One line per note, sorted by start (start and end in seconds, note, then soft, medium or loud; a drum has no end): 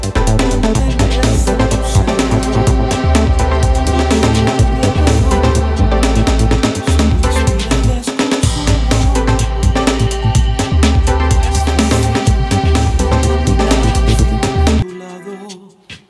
0.03 0.10 G2 medium
0.03 closed hi-hat medium
0.15 0.70 E1 medium
0.15 0.22 A2 medium
0.15 0.32 C4 medium
0.15 0.32 G4 medium
0.15 0.32 A4 medium
0.15 0.32 B4 loud
0.15 snare soft
0.27 0.37 A2 loud
0.27 closed hi-hat medium
0.39 0.46 A2 medium
0.39 0.50 C4 medium
0.39 0.50 G4 medium
0.39 0.50 A4 medium
0.39 0.50 B4 loud
0.39 snare loud
0.51 0.61 G2 medium
0.51 closed hi-hat medium
0.63 0.73 A3 loud
0.63 snare medium
0.75 2.75 A1 loud
0.75 0.79 A2 loud
0.75 7.91 C3 medium
0.75 4.55 C4 medium
0.75 7.91 G4 medium
0.75 kick loud
0.75 closed hi-hat medium
0.87 0.91 C3 medium
0.99 1.06 G2 loud
0.99 snare soft
0.99 closed hi-hat medium
1.23 1.37 A2 loud
1.23 snare loud
1.23 open hi-hat medium
1.35 1.42 G2 medium
1.35 kick medium
1.47 1.54 G3 medium
1.47 1.57 C4 medium
1.47 1.57 G4 medium
1.47 1.58 A4 medium
1.47 1.57 B4 medium
1.47 closed hi-hat medium
1.59 1.66 A2 loud
1.59 1.70 C4 loud
1.59 1.70 G4 medium
1.59 1.70 A4 medium
1.59 1.70 C5 loud
1.59 snare soft
1.71 1.75 A2 loud
1.71 closed hi-hat medium
1.95 2.02 G2 loud
1.95 kick loud
1.95 closed hi-hat medium
2.07 2.14 A3 medium
2.07 2.18 C4 medium
2.07 2.18 G4 medium
2.07 2.18 A4 medium
2.07 2.18 D5 medium
2.07 snare soft
2.19 snare loud
2.19 closed hi-hat medium
2.31 2.38 A2 loud
2.31 closed hi-hat soft
2.43 closed hi-hat medium
2.55 2.62 A2 loud
2.67 2.71 A2 loud
2.67 kick loud
2.67 closed hi-hat medium
2.79 2.86 A2 medium
2.91 2.95 G2 medium
2.91 snare medium
2.91 closed hi-hat medium
3.04 4.43 D2 medium
3.15 3.25 A3 loud
3.15 snare loud
3.15 closed hi-hat medium
3.27 kick loud
3.39 3.43 A2 medium
3.39 3.50 C4 medium
3.39 3.50 G4 medium
3.39 3.50 A4 medium
3.39 3.50 B4 loud
3.39 closed hi-hat medium
3.51 3.62 C4 medium
3.51 3.62 G4 medium
3.51 3.62 A4 medium
3.51 3.62 C5 loud
3.63 kick loud
3.63 closed hi-hat medium
3.75 closed hi-hat soft
3.87 3.91 G2 medium
3.87 closed hi-hat medium
3.99 snare soft
4.11 4.21 A3 loud
4.11 snare loud
4.11 open hi-hat medium
4.23 4.49 A2 loud
4.23 5.28 C4 medium
4.23 5.28 G4 medium
4.23 5.28 A4 medium
4.23 5.28 C5 loud
4.23 snare loud
4.35 closed hi-hat medium
4.47 4.51 B2 medium
4.47 snare medium
4.59 4.63 A2 loud
4.59 7.92 A3 medium
4.59 kick loud
4.59 closed hi-hat medium
4.71 4.75 C3 medium
4.83 4.90 G2 loud
4.83 snare medium
4.83 closed hi-hat medium
4.95 5.74 D2 medium
5.07 5.21 A2 loud
5.07 snare loud
5.07 open hi-hat medium
5.19 5.26 G2 medium
5.19 kick loud
5.31 5.38 G3 medium
5.31 5.42 C4 medium
5.31 5.42 G4 medium
5.31 5.42 A4 medium
5.31 5.42 B4 medium
5.31 closed hi-hat medium
5.43 5.50 A2 loud
5.43 5.54 C4 loud
5.43 5.54 G4 medium
5.43 5.54 A4 medium
5.43 5.54 C5 loud
5.43 snare soft
5.55 5.59 A2 loud
5.55 closed hi-hat medium
5.79 6.22 A1 medium
5.79 5.86 G2 loud
5.91 5.98 A3 medium
5.91 6.02 C4 medium
5.91 6.02 G4 medium
5.91 6.02 A4 medium
5.91 6.02 D5 medium
6.03 snare loud
6.03 closed hi-hat medium
6.15 6.22 A2 loud
6.15 closed hi-hat soft
6.27 6.58 A1 loud
6.27 snare loud
6.39 6.46 A2 loud
6.39 closed hi-hat medium
6.51 6.55 A2 loud
6.51 snare medium
6.63 6.70 A2 medium
6.63 snare loud
6.75 6.79 G2 medium
6.75 closed hi-hat medium
6.87 7.42 D2 medium
6.87 snare medium
6.99 7.09 A3 loud
6.99 snare loud
6.99 closed hi-hat medium
7.11 kick loud
7.23 7.27 A2 medium
7.23 7.34 C4 loud
7.23 7.34 G4 medium
7.23 7.34 A4 medium
7.23 7.34 B4 loud
7.23 closed hi-hat medium
7.36 7.46 C4 medium
7.36 7.46 G4 medium
7.36 7.46 A4 medium
7.36 7.46 C5 loud
7.47 7.95 A1 medium
7.47 kick loud
7.47 closed hi-hat medium
7.59 closed hi-hat soft
7.71 7.78 C3 medium
7.71 snare loud
7.71 closed hi-hat medium
7.83 7.90 A2 loud
7.83 closed hi-hat soft
8.07 snare medium
8.19 snare medium
8.32 snare medium
8.43 10.42 A1 medium
8.43 8.47 A2 loud
8.43 14.82 C3 medium
8.43 14.82 G4 medium
8.43 kick loud
8.43 closed hi-hat medium
8.43 crash medium
8.55 8.59 C3 medium
8.67 8.74 G2 loud
8.67 snare medium
8.67 closed hi-hat medium
8.91 9.05 A2 loud
8.91 snare loud
8.91 open hi-hat medium
9.03 9.10 G2 medium
9.03 kick loud
9.15 9.22 G3 medium
9.15 9.26 C4 medium
9.15 9.26 G4 medium
9.15 9.26 A4 medium
9.15 9.26 B4 medium
9.15 closed hi-hat medium
9.27 9.34 A2 loud
9.27 9.38 C4 loud
9.27 9.38 G4 medium
9.27 9.38 A4 medium
9.27 9.38 C5 loud
9.27 snare soft
9.39 9.43 A2 loud
9.39 closed hi-hat medium
9.63 9.70 G2 loud
9.63 kick loud
9.63 closed hi-hat medium
9.75 9.82 A3 medium
9.75 9.86 C4 medium
9.75 9.86 G4 medium
9.75 9.86 A4 medium
9.75 9.86 D5 medium
9.75 snare soft
9.87 snare loud
9.87 closed hi-hat medium
10.00 10.06 A2 loud
10.00 closed hi-hat soft
10.11 closed hi-hat medium
10.24 10.30 A2 loud
10.35 10.39 A2 loud
10.35 kick loud
10.35 closed hi-hat medium
10.47 10.54 A2 medium
10.59 10.63 G2 medium
10.59 snare medium
10.59 closed hi-hat medium
10.72 12.11 D2 medium
10.83 10.93 A3 loud
10.83 snare loud
10.83 closed hi-hat medium
10.95 kick loud
11.07 11.11 A2 medium
11.07 11.18 C4 medium
11.07 11.18 G4 medium
11.07 11.18 A4 medium
11.07 11.18 B4 loud
11.07 closed hi-hat medium
11.20 11.30 C4 medium
11.20 11.30 G4 medium
11.20 11.30 A4 medium
11.20 11.30 C5 loud
11.31 kick loud
11.31 closed hi-hat medium
11.43 closed hi-hat soft
11.55 11.59 G2 medium
11.55 closed hi-hat medium
11.67 snare soft
11.79 11.89 A3 loud
11.79 snare loud
11.79 open hi-hat medium
11.91 12.16 A2 loud
11.91 12.96 C4 medium
11.91 12.96 G4 medium
11.91 12.96 A4 medium
11.91 12.96 C5 loud
11.91 snare loud
12.03 closed hi-hat medium
12.15 12.19 B2 medium
12.15 snare medium
12.27 12.31 A2 loud
12.27 kick loud
12.27 closed hi-hat medium
12.39 12.43 C3 medium
12.51 12.58 G2 loud
12.51 snare medium
12.51 closed hi-hat medium
12.63 13.42 D2 medium
12.75 12.88 A2 loud
12.75 snare loud
12.75 open hi-hat medium
12.87 12.94 G2 medium
12.87 kick loud
12.99 13.06 G3 medium
12.99 13.10 C4 medium
12.99 13.10 G4 medium
12.99 13.10 A4 medium
12.99 13.10 B4 medium
12.99 closed hi-hat medium
13.11 13.18 A2 loud
13.11 13.22 C4 loud
13.11 13.22 G4 medium
13.11 13.22 A4 medium
13.11 13.22 C5 loud
13.11 snare soft
13.23 13.27 A2 loud
13.23 closed hi-hat medium
13.47 13.90 A1 medium
13.47 13.54 G2 loud
13.47 kick loud
13.47 closed hi-hat medium
13.59 13.66 A3 medium
13.59 13.70 C4 medium
13.59 13.70 G4 medium
13.59 13.70 A4 medium
13.59 13.70 D5 medium
13.59 snare soft
13.71 snare loud
13.71 closed hi-hat medium
13.83 13.90 A2 loud
13.83 closed hi-hat soft
13.95 14.26 A1 loud
13.95 closed hi-hat medium
14.07 14.14 A2 loud
14.19 14.23 A2 loud
14.19 kick loud
14.19 closed hi-hat medium
14.31 14.38 A2 medium
14.43 14.47 G2 medium
14.43 snare medium
14.43 closed hi-hat medium
14.55 14.82 D2 medium
14.67 14.77 A3 loud
14.67 snare loud
14.67 closed hi-hat medium
14.79 kick loud